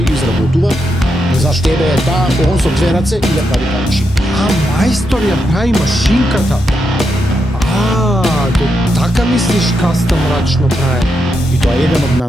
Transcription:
0.07 0.37 F1 medium
0.07 0.37 F2 medium
0.07 0.37 C3 medium
0.07 0.38 F3 loud
0.07 kick loud
0.07 open hi-hat soft
0.38 0.69 F1 medium
0.38 0.67 F2 medium
0.38 0.68 C3 medium
0.70 1.00 F1 medium
0.70 0.99 F2 medium
0.70 0.99 C3 medium
0.70 snare loud
0.70 open hi-hat medium
1.01 1.31 F2 medium
1.01 1.32 F2 medium
1.01 1.32 C3 medium
1.01 1.32 F3 medium
1.01 kick medium
1.32 1.63 F1 medium
1.32 1.62 F2 medium
1.32 1.61 C3 medium
1.32 open hi-hat soft
1.64 1.95 F1 medium
1.64 1.94 F2 medium
1.64 1.95 C3 medium
1.64 1.95 F3 medium
1.64 kick medium
1.95 2.56 B1 medium
1.95 2.25 F2 medium
1.95 2.26 C3 medium
1.95 snare loud
1.95 open hi-hat medium
2.27 2.56 F2 medium
2.27 2.56 C3 medium
2.27 snare medium
2.44 floor tom medium
2.59 2.89 C1 medium
2.59 2.89 C2 medium
2.59 2.90 G2 medium
2.59 2.90 C3 loud
2.59 kick medium
2.59 open hi-hat soft
2.91 3.21 C1 medium
2.91 3.19 C2 medium
2.91 3.19 G2 medium
3.22 3.52 C1 medium
3.22 3.51 C2 medium
3.22 3.51 G2 medium
3.22 snare loud
3.22 open hi-hat soft
3.54 3.83 C2 medium
3.54 3.84 C2 medium
3.54 3.84 G2 medium
3.54 3.84 C3 medium
3.54 kick medium
3.85 4.15 C1 medium
3.85 4.14 C2 medium
3.85 4.14 G2 medium
3.85 open hi-hat soft
4.17 4.47 C1 medium
4.17 4.47 C2 medium
4.17 4.47 G2 medium
4.17 4.48 C3 medium
4.17 kick medium
4.48 5.08 C1 medium
4.48 4.77 C2 medium
4.48 4.77 G2 medium
4.48 snare loud
4.48 open hi-hat medium
4.81 5.09 C2 medium
4.81 5.09 G2 medium
5.11 5.41 C1 medium
5.11 5.41 C2 medium
5.11 5.41 G2 medium
5.11 5.41 C3 medium
5.11 kick loud
5.11 open hi-hat soft
5.42 5.72 C1 medium
5.42 5.71 C2 medium
5.42 5.71 G2 medium
5.74 6.03 C1 medium
5.74 6.02 C2 medium
5.74 6.02 G2 medium
5.74 snare medium
5.74 open hi-hat medium
6.05 6.35 C2 medium
6.05 6.35 G2 medium
6.05 6.35 C3 medium
6.05 kick medium
6.36 6.66 C1 medium
6.36 6.65 C2 medium
6.36 6.65 G2 medium
6.36 open hi-hat soft
6.68 6.98 C1 medium
6.68 6.97 C2 medium
6.68 6.98 G2 medium
6.68 6.98 C3 medium
6.68 kick medium
6.99 7.58 C1 medium
6.99 7.27 C2 medium
6.99 7.27 G2 medium
6.99 snare loud
6.99 open hi-hat medium
7.29 7.58 C2 medium
7.29 7.58 G2 medium
7.60 7.91 A#1 medium
7.60 7.90 A#2 medium
7.60 7.91 F3 loud
7.60 7.91 A#3 medium
7.60 kick medium
7.60 open hi-hat soft
7.92 8.22 A#1 medium
7.92 8.20 A#2 medium
7.92 8.21 F3 medium
8.23 8.53 A#1 medium
8.23 8.51 A#2 medium
8.23 8.51 F3 medium
8.23 snare loud
8.23 open hi-hat soft
8.55 8.84 A#1 medium
8.55 8.84 A#2 medium
8.55 8.84 F3 medium
8.55 8.85 A#3 medium
8.55 kick medium
8.85 9.15 A#1 medium
8.85 9.13 A#2 medium
8.85 9.13 F3 medium
8.85 open hi-hat soft
9.15 9.46 A#1 medium
9.15 9.45 A#2 medium
9.15 9.45 F3 medium
9.15 9.46 A#3 medium
9.15 kick medium
9.47 10.06 A#1 medium
9.47 9.75 A#2 medium
9.47 9.75 F3 medium
9.47 snare loud
9.47 open hi-hat soft
9.79 10.06 A#2 medium
9.79 10.06 F3 medium
10.08 10.38 F2 medium
10.08 10.38 C3 medium
10.08 10.38 F3 medium
10.08 kick medium
10.08 open hi-hat soft
10.38 10.68 F1 medium
10.38 10.67 F2 medium
10.38 10.68 C3 medium
10.69 10.99 F1 medium
10.69 10.98 F2 medium
10.69 10.98 C3 medium
10.69 snare loud
10.69 open hi-hat medium
11.00 11.29 F2 medium
11.00 11.30 F2 medium
11.00 11.30 C3 medium
11.00 11.31 F3 medium
11.00 kick medium
11.30 11.61 F1 medium
11.30 11.59 F2 medium
11.30 11.59 C3 medium
11.30 open hi-hat soft
11.61 11.92 F1 medium
11.61 11.90 F2 medium
11.61 11.91 C3 medium
11.61 11.92 F3 medium
11.61 kick medium
11.92 12.20 F1 medium
11.92 12.20 F2 medium
11.92 12.20 C3 medium
11.92 snare loud
11.92 open hi-hat medium

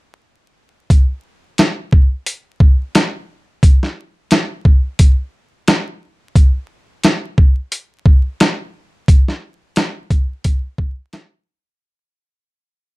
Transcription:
0.90 kick loud
0.90 closed hi-hat medium
1.58 snare loud
1.58 closed hi-hat medium
1.92 kick medium
2.26 closed hi-hat loud
2.60 kick loud
2.95 snare loud
2.95 closed hi-hat medium
3.63 kick loud
3.63 closed hi-hat medium
3.83 snare soft
4.31 snare loud
4.31 closed hi-hat medium
4.65 kick medium
4.99 kick loud
4.99 closed hi-hat loud
5.68 snare loud
5.68 closed hi-hat medium
6.36 kick loud
6.36 closed hi-hat medium
7.04 snare loud
7.04 closed hi-hat medium
7.38 kick medium
7.72 closed hi-hat loud
8.06 kick loud
8.40 snare loud
8.40 closed hi-hat medium
9.08 kick loud
9.08 closed hi-hat medium
9.28 snare soft
9.76 snare loud
9.76 closed hi-hat medium
10.11 kick medium
10.11 closed hi-hat medium
10.44 kick medium
10.44 closed hi-hat loud
10.78 kick medium
11.13 snare loud
11.13 closed hi-hat medium

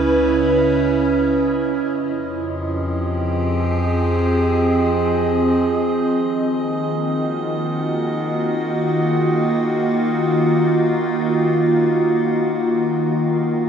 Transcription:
0.00 1.82 C#2 medium
0.00 1.86 C#3 medium
0.00 1.86 C#4 medium
0.00 1.86 E4 medium
0.00 1.87 B4 medium
0.00 13.68 D#5 medium
1.87 6.10 F2 medium
1.87 6.16 F3 medium
2.36 6.16 G4 medium
2.66 8.29 C4 medium
2.66 9.59 G#4 medium
6.15 13.68 D#3 medium
6.44 13.68 A#3 medium
6.62 13.68 F4 medium
6.91 13.68 F#4 medium

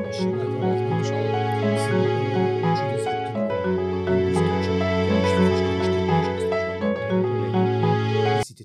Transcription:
0.04 3.35 A2 medium
0.04 3.32 C#4 medium
0.04 3.31 G#4 medium
0.04 3.32 G#4 medium
0.04 0.22 C#5 medium
0.19 0.29 F#3 medium
0.19 0.37 F#4 medium
0.33 0.51 G#4 medium
0.47 0.66 C#4 medium
0.61 0.72 F#3 medium
0.61 0.80 F#4 medium
0.61 0.80 F#5 medium
0.90 1.01 E3 medium
0.90 1.09 G#4 medium
1.05 1.23 C#5 medium
1.19 1.38 A4 medium
1.33 1.52 F#5 medium
1.62 1.73 G#3 medium
1.62 1.81 C#5 medium
1.62 1.81 E5 medium
1.77 1.95 C#5 medium
1.91 2.02 F#3 medium
1.91 2.10 F#4 medium
2.05 2.24 G#4 medium
2.20 2.39 C#4 medium
2.34 2.45 F#3 medium
2.34 2.53 F#4 medium
2.34 2.53 F#5 medium
2.63 2.74 E3 medium
2.63 2.82 G#4 medium
2.77 2.96 C#5 medium
2.92 3.11 A4 medium
3.06 3.25 F#5 medium
3.35 3.46 G#3 medium
3.35 3.54 C#5 medium
3.35 3.54 E5 medium
3.50 6.80 F#2 medium
3.50 6.77 E4 medium
3.50 6.78 A4 medium
3.50 3.68 B4 medium
3.64 3.75 F#3 medium
3.64 3.83 F#4 medium
3.78 3.97 G#4 medium
3.93 4.12 C#4 medium
4.07 4.18 F#3 medium
4.07 4.26 F#4 medium
4.07 4.26 E5 medium
4.36 4.47 E3 medium
4.36 4.55 G#4 medium
4.51 4.69 B4 medium
4.65 4.84 A4 medium
4.81 4.99 E5 medium
5.08 5.19 G#3 medium
5.08 5.27 B4 medium
5.08 5.28 C#5 medium
5.24 5.42 B4 loud
5.37 5.48 F#3 medium
5.37 5.56 F#4 medium
5.51 5.70 G#4 medium
5.66 5.85 C#4 medium
5.80 5.92 F#3 medium
5.80 5.99 F#4 medium
5.80 5.99 E5 medium
6.09 6.20 E3 medium
6.09 6.28 G#4 medium
6.24 6.42 B4 medium
6.38 6.57 A4 medium
6.52 6.71 E5 medium
6.81 6.92 G#3 medium
6.81 7.00 B4 medium
6.81 6.94 C#5 medium
6.96 8.43 A2 medium
6.96 8.43 C#4 medium
6.96 8.43 G#4 medium
6.96 7.14 C#5 medium
7.10 7.21 F#3 medium
7.10 7.29 F#4 medium
7.24 7.43 G#4 medium
7.39 7.58 C#4 medium
7.54 7.64 F#3 medium
7.54 7.72 F#4 medium
7.54 7.72 F#5 medium
7.82 7.93 E3 medium
7.82 8.01 G#4 medium
8.11 8.30 A4 medium
8.25 8.43 F#5 medium

